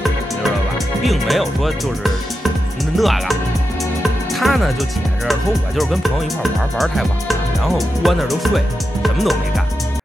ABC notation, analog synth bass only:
X:1
M:4/4
L:1/16
Q:"Swing 16ths" 1/4=120
K:Ebm
V:1 name="Analog synth bass" clef=bass
D,, z2 D,, z3 D,, z2 D,,3 A,,,2 z | E,, z2 E,, z3 E,, z2 B,,,2 z E,,2 z | E,, z2 E,, z3 E,, z2 B,,,2 z E,,2 z | D,, z2 D,, z3 D,, z2 A,,,2 z D,,2 z |
D,, z2 D,, z3 D,, z2 A,,,2 z D,,2 z |]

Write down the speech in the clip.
你知道吧，并没有说就是那那个。他呢就解释说，我就是跟朋友一块玩，玩太晚了，然后窝那儿就睡了，什么都没干。